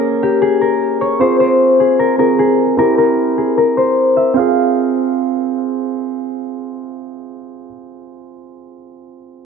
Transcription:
0, 0, Header, 1, 3, 480
1, 0, Start_track
1, 0, Key_signature, -4, "minor"
1, 0, Tempo, 394737
1, 1466, Time_signature, 4, 2, 24, 8
1, 11491, End_track
2, 0, Start_track
2, 0, Title_t, "Harp"
2, 0, Program_c, 0, 46
2, 0, Note_on_c, 0, 68, 88
2, 0, Note_on_c, 0, 70, 73
2, 0, Note_on_c, 0, 72, 78
2, 272, Note_off_c, 0, 72, 0
2, 276, Note_on_c, 0, 67, 71
2, 349, Note_off_c, 0, 68, 0
2, 507, Note_on_c, 0, 68, 85
2, 580, Note_off_c, 0, 67, 0
2, 741, Note_off_c, 0, 70, 0
2, 746, Note_on_c, 0, 70, 75
2, 1228, Note_on_c, 0, 73, 74
2, 1466, Note_on_c, 0, 72, 88
2, 1539, Note_off_c, 0, 73, 0
2, 1697, Note_off_c, 0, 72, 0
2, 1702, Note_on_c, 0, 72, 82
2, 2181, Note_off_c, 0, 68, 0
2, 2186, Note_on_c, 0, 68, 70
2, 2418, Note_off_c, 0, 70, 0
2, 2423, Note_on_c, 0, 70, 88
2, 2657, Note_off_c, 0, 70, 0
2, 2662, Note_on_c, 0, 70, 88
2, 2900, Note_off_c, 0, 68, 0
2, 2905, Note_on_c, 0, 68, 88
2, 3383, Note_off_c, 0, 70, 0
2, 3387, Note_on_c, 0, 70, 97
2, 3621, Note_off_c, 0, 70, 0
2, 3625, Note_on_c, 0, 70, 85
2, 4100, Note_off_c, 0, 68, 0
2, 4104, Note_on_c, 0, 68, 66
2, 4109, Note_off_c, 0, 72, 0
2, 4343, Note_off_c, 0, 70, 0
2, 4348, Note_on_c, 0, 70, 81
2, 4585, Note_on_c, 0, 72, 79
2, 5065, Note_on_c, 0, 76, 80
2, 5306, Note_on_c, 0, 77, 83
2, 5379, Note_off_c, 0, 76, 0
2, 6869, Note_off_c, 0, 68, 0
2, 6927, Note_off_c, 0, 70, 0
2, 6992, Note_off_c, 0, 72, 0
2, 7330, Note_off_c, 0, 77, 0
2, 11491, End_track
3, 0, Start_track
3, 0, Title_t, "Grand piano"
3, 0, Program_c, 1, 0
3, 0, Control_c, 1, 64, 127
3, 0, Note_on_c, 1, 58, 66
3, 0, Note_on_c, 1, 61, 62
3, 0, Note_on_c, 1, 68, 72
3, 1420, Note_off_c, 1, 58, 0
3, 1427, Note_off_c, 1, 61, 0
3, 1434, Note_off_c, 1, 68, 0
3, 1454, Note_on_c, 1, 60, 68
3, 1468, Note_on_c, 1, 65, 61
3, 1482, Control_c, 1, 64, 0
3, 1482, Note_on_c, 1, 68, 69
3, 1676, Control_c, 1, 64, 127
3, 2636, Note_off_c, 1, 60, 0
3, 2643, Note_off_c, 1, 65, 0
3, 2651, Note_off_c, 1, 68, 0
3, 2656, Note_on_c, 1, 60, 48
3, 2663, Note_on_c, 1, 65, 44
3, 2670, Note_on_c, 1, 68, 53
3, 3353, Note_off_c, 1, 60, 0
3, 3371, Note_on_c, 1, 60, 65
3, 3385, Note_off_c, 1, 65, 0
3, 3385, Note_on_c, 1, 64, 60
3, 3388, Note_off_c, 1, 68, 0
3, 3399, Note_on_c, 1, 67, 72
3, 3403, Control_c, 1, 64, 0
3, 3640, Control_c, 1, 64, 127
3, 5260, Note_off_c, 1, 60, 0
3, 5267, Note_off_c, 1, 64, 0
3, 5275, Note_off_c, 1, 67, 0
3, 5278, Note_on_c, 1, 60, 82
3, 5307, Note_on_c, 1, 65, 77
3, 5324, Control_c, 1, 64, 0
3, 5334, Note_on_c, 1, 68, 94
3, 5548, Control_c, 1, 64, 127
3, 9293, Note_off_c, 1, 60, 0
3, 9321, Note_off_c, 1, 65, 0
3, 9349, Note_off_c, 1, 68, 0
3, 11491, End_track
0, 0, End_of_file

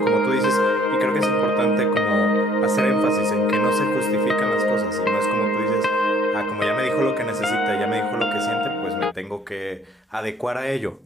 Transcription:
0, 0, Header, 1, 3, 480
1, 0, Start_track
1, 0, Tempo, 768246
1, 1245, Time_signature, 4, 2, 24, 8
1, 3169, Tempo, 781250
1, 5660, End_track
2, 0, Start_track
2, 0, Title_t, "Pedal steel guitar"
2, 0, Program_c, 0, 26
2, 43, Note_on_c, 0, 70, 85
2, 276, Note_on_c, 0, 72, 86
2, 292, Note_off_c, 0, 70, 0
2, 765, Note_off_c, 0, 72, 0
2, 768, Note_on_c, 0, 75, 86
2, 1101, Note_off_c, 0, 75, 0
2, 1230, Note_on_c, 0, 75, 97
2, 1731, Note_off_c, 0, 75, 0
2, 1740, Note_on_c, 0, 75, 90
2, 2202, Note_off_c, 0, 75, 0
2, 2205, Note_on_c, 0, 72, 84
2, 2686, Note_off_c, 0, 72, 0
2, 2688, Note_on_c, 0, 75, 91
2, 3024, Note_off_c, 0, 75, 0
2, 3168, Note_on_c, 0, 72, 94
2, 3635, Note_off_c, 0, 72, 0
2, 3643, Note_on_c, 0, 72, 97
2, 4118, Note_off_c, 0, 72, 0
2, 4120, Note_on_c, 0, 75, 90
2, 4621, Note_on_c, 0, 78, 78
2, 4622, Note_off_c, 0, 75, 0
2, 5097, Note_off_c, 0, 78, 0
2, 5100, Note_on_c, 0, 77, 93
2, 5588, Note_off_c, 0, 77, 0
2, 5597, Note_on_c, 0, 68, 93
2, 5660, Note_off_c, 0, 68, 0
2, 5660, End_track
3, 0, Start_track
3, 0, Title_t, "Ambient pad"
3, 0, Program_c, 1, 92
3, 0, Note_on_c, 1, 56, 67
3, 0, Note_on_c, 1, 63, 74
3, 0, Note_on_c, 1, 70, 92
3, 0, Note_on_c, 1, 72, 80
3, 5105, Note_off_c, 1, 56, 0
3, 5119, Note_on_c, 1, 54, 64
3, 5289, Note_on_c, 1, 61, 66
3, 5660, Note_off_c, 1, 54, 0
3, 5660, Note_off_c, 1, 61, 0
3, 5660, Note_off_c, 1, 63, 0
3, 5660, Note_off_c, 1, 70, 0
3, 5660, Note_off_c, 1, 72, 0
3, 5660, End_track
0, 0, End_of_file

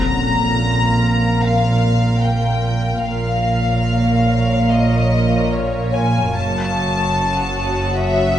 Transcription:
0, 0, Header, 1, 8, 480
1, 0, Start_track
1, 0, Tempo, 500000
1, 8046, End_track
2, 0, Start_track
2, 0, Title_t, "Violin section"
2, 0, Program_c, 0, 48
2, 6093, Note_on_c, 0, 85, 29
2, 6098, Note_on_c, 0, 87, 27
2, 6106, Note_on_c, 0, 88, 25
2, 8046, Note_off_c, 0, 85, 0
2, 8046, Note_off_c, 0, 87, 0
2, 8046, Note_off_c, 0, 88, 0
2, 8046, End_track
3, 0, Start_track
3, 0, Title_t, "Violin section"
3, 0, Program_c, 1, 48
3, 0, Note_on_c, 1, 82, 48
3, 1354, Note_off_c, 1, 82, 0
3, 1363, Note_on_c, 1, 77, 44
3, 2135, Note_on_c, 1, 79, 39
3, 2152, Note_off_c, 1, 77, 0
3, 2932, Note_off_c, 1, 79, 0
3, 2939, Note_on_c, 1, 77, 44
3, 4486, Note_off_c, 1, 77, 0
3, 4518, Note_on_c, 1, 75, 46
3, 5307, Note_off_c, 1, 75, 0
3, 5313, Note_on_c, 1, 73, 40
3, 5696, Note_on_c, 1, 80, 47
3, 5705, Note_off_c, 1, 73, 0
3, 6086, Note_on_c, 1, 81, 47
3, 6093, Note_off_c, 1, 80, 0
3, 7663, Note_on_c, 1, 76, 61
3, 7669, Note_off_c, 1, 81, 0
3, 8046, Note_off_c, 1, 76, 0
3, 8046, End_track
4, 0, Start_track
4, 0, Title_t, "Ambient pad"
4, 0, Program_c, 2, 92
4, 0, Note_on_c, 2, 70, 45
4, 0, Note_on_c, 2, 77, 45
4, 2897, Note_off_c, 2, 70, 0
4, 2898, Note_off_c, 2, 77, 0
4, 2925, Note_on_c, 2, 70, 50
4, 2927, Note_on_c, 2, 77, 43
4, 2928, Note_on_c, 2, 73, 46
4, 6050, Note_off_c, 2, 70, 0
4, 6051, Note_off_c, 2, 77, 0
4, 6052, Note_off_c, 2, 73, 0
4, 6090, Note_on_c, 2, 73, 48
4, 6097, Note_on_c, 2, 66, 50
4, 6097, Note_on_c, 2, 78, 47
4, 8046, Note_off_c, 2, 66, 0
4, 8046, Note_off_c, 2, 73, 0
4, 8046, Note_off_c, 2, 78, 0
4, 8046, End_track
5, 0, Start_track
5, 0, Title_t, "Felt piano"
5, 0, Program_c, 3, 0
5, 0, Control_c, 3, 64, 127
5, 0, Note_on_c, 3, 60, 21
5, 0, Note_on_c, 3, 72, 21
5, 2117, Note_off_c, 3, 72, 0
5, 2120, Note_off_c, 3, 60, 0
5, 6115, Control_c, 3, 64, 0
5, 6293, Control_c, 3, 64, 127
5, 8046, End_track
6, 0, Start_track
6, 0, Title_t, "Cello section"
6, 0, Program_c, 4, 48
6, 0, Note_on_c, 4, 46, 28
6, 2896, Note_off_c, 4, 46, 0
6, 2935, Note_on_c, 4, 46, 31
6, 6055, Note_off_c, 4, 46, 0
6, 6085, Note_on_c, 4, 42, 36
6, 8046, Note_off_c, 4, 42, 0
6, 8046, End_track
7, 0, Start_track
7, 0, Title_t, "Double bass section"
7, 0, Program_c, 5, 48
7, 0, Note_on_c, 5, 34, 32
7, 2895, Note_off_c, 5, 34, 0
7, 2930, Note_on_c, 5, 34, 35
7, 6053, Note_off_c, 5, 34, 0
7, 6089, Note_on_c, 5, 30, 43
7, 8046, Note_off_c, 5, 30, 0
7, 8046, End_track
8, 0, Start_track
8, 0, Title_t, "Impact"
8, 0, Program_c, 6, 103
8, 0, Note_on_c, 6, 60, 30
8, 2937, Note_off_c, 6, 60, 0
8, 8046, End_track
0, 0, End_of_file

